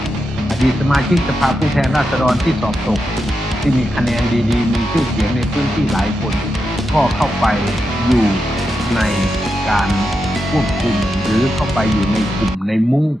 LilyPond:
<<
  \new Staff \with { instrumentName = "Lead electric guitar" } { \time 4/4 \key cis \minor \tempo 4 = 134 r1 | r1 | r1 | r1 |
r1 | cis''4 gis''4 fis''4 e''4 | dis''8 cis''4. r2 | }
  \new Staff \with { instrumentName = "Distorted electric guitar" } { \clef bass \time 4/4 \key cis \minor <cis, gis,>16 <cis, gis,>8 <cis, gis,>8 <e, b,>16 <cis, gis,>8 <g, d>16 <cis, gis,>16 <fis, cis fis>8. <cis, gis,>16 <g, d>16 <cis, gis,>16 | <cis, gis,>16 <cis, gis, cis>8 <cis, gis,>16 <cis, gis,>16 <fis, cis>16 <cis, gis,>16 <cis, gis,>16 <cis, gis,>16 <cis, gis,>16 <d, a,>16 <a, e>16 <cis, gis,>16 <gis, dis gis>8 <cis, gis,>16 | <cis, gis,>16 <cis, gis,>8 <cis, gis,>8 <e, b,>16 <cis, gis,>8 <g, d>16 <cis, gis,>16 <fis, cis fis>8. <cis, gis,>16 <g, d>16 <cis, gis,>16 | <cis, gis,>16 <cis, gis, cis>8 <cis, gis,>16 <cis, gis,>16 <fis, cis>16 <cis, gis,>16 <cis, gis,>16 <cis, gis,>16 <cis, gis,>16 <d, a,>16 <a, e>16 <cis, gis,>16 <gis, dis gis>8 <cis, gis,>16 |
<d, a,>16 <fis, cis>16 <g, d>16 <fis, cis>16 <g, d>16 <cis, gis,>16 <e, b, e>8 <g, d>16 <cis, gis,>16 <d, a, d>8 <fis, cis>16 <cis, gis, cis>8 <d, a,>16 | <fis, cis fis>1 | <fis, cis fis>1 | }
  \new Staff \with { instrumentName = "Distorted electric guitar" } { \clef bass \time 4/4 \key cis \minor <cis, gis,>16 <cis, gis,>8 <cis, gis,>8 <e, b,>16 <cis, gis,>8 <g, d>16 <cis, gis,>16 <fis, cis fis>8. <cis, gis,>16 <g, d>16 <cis, gis,>16 | <cis, gis,>16 <cis, gis, cis>8 <cis, gis,>16 <cis, gis,>16 <fis, cis>16 <cis, gis,>16 <cis, gis,>16 <cis, gis,>16 <cis, gis,>16 <d, a,>16 <a, e>16 <cis, gis,>16 <gis, dis gis>8 <cis, gis,>16 | <cis, gis,>16 <cis, gis,>8 <cis, gis,>8 <e, b,>16 <cis, gis,>8 <g, d>16 <cis, gis,>16 <fis, cis fis>8. <cis, gis,>16 <g, d>16 <cis, gis,>16 | <cis, gis,>16 <cis, gis, cis>8 <cis, gis,>16 <cis, gis,>16 <fis, cis>16 <cis, gis,>16 <cis, gis,>16 <cis, gis,>16 <cis, gis,>16 <d, a,>16 <a, e>16 <cis, gis,>16 <gis, dis gis>8 <cis, gis,>16 |
<d, a,>16 <fis, cis>16 <g, d>16 <fis, cis>16 <g, d>16 <cis, gis,>16 <e, b, e>8 <g, d>16 <cis, gis,>16 <d, a, d>8 <fis, cis>16 <cis, gis, cis>8 <d, a,>16 | <fis, cis fis>4. <fis, cis fis>4. <fis, cis fis>4 | <fis, cis fis>4. <fis, cis fis>4. <fis, cis fis>4 | }
  \new Staff \with { instrumentName = "Picked electric bass" } { \clef bass \time 4/4 \key cis \minor cis,,16 cis,,8 cis,,8 e,,16 cis,,8 g,,16 cis,,16 fis,,8. cis,,16 g,,16 cis,,16 | cis,,16 cis,,8 cis,,16 cis,,16 fis,,16 cis,,16 cis,,16 cis,,16 cis,,16 d,,16 a,,16 cis,,16 gis,,8 cis,,16 | cis,,16 cis,,8 cis,,8 e,,16 cis,,8 g,,16 cis,,16 fis,,8. cis,,16 g,,16 cis,,16 | cis,,16 cis,,8 cis,,16 cis,,16 fis,,16 cis,,16 cis,,16 cis,,16 cis,,16 d,,16 a,,16 cis,,16 gis,,8 cis,,16 |
d,,16 fis,,16 g,,16 fis,,16 g,,16 cis,,16 e,,8 g,,16 cis,,16 d,,8 fis,,16 cis,,8 d,,16 | fis,,8 fis,,8 fis,,8 fis,,8 fis,,8 fis,,8 fis,,8 fis,,8 | fis,,8 fis,,8 fis,,8 fis,,8 fis,,8 cis,8 a,,8 fis,,8 | }
  \new DrumStaff \with { instrumentName = "Drums" } \drummode { \time 4/4 <cymc bd>4 <cymc sn>16 bd8. <cymc bd>8 bd8 sn16 tommh16 toml16 tomfh16 | <cymc bd>16 bd8. <cymc sn>16 bd8. <cymc bd>8 bd8 <cymc sn>16 bd8 bd16 | <cymc bd>4 <cymc sn>16 bd8. <cymc bd>8 bd8 <cymc sn>8 bd8 | <cymc bd>4 <cymc sn>16 bd8. <cymc bd>8 bd8 <cymc sn>16 bd8 bd16 |
<cymc bd>8 bd8 <cymc sn>16 bd8. <cymc bd>4 sn16 sn16 sn16 sn16 | <cymc bd>8 bd16 bd16 <cymc sn>8. bd16 <cymc bd>8 bd16 bd16 <cymc sn>8. bd16 | <cymc bd>8 bd16 bd16 <cymc sn>8. bd16 <cymc bd>8 bd16 bd16 <cymc sn>8. bd16 | }
>>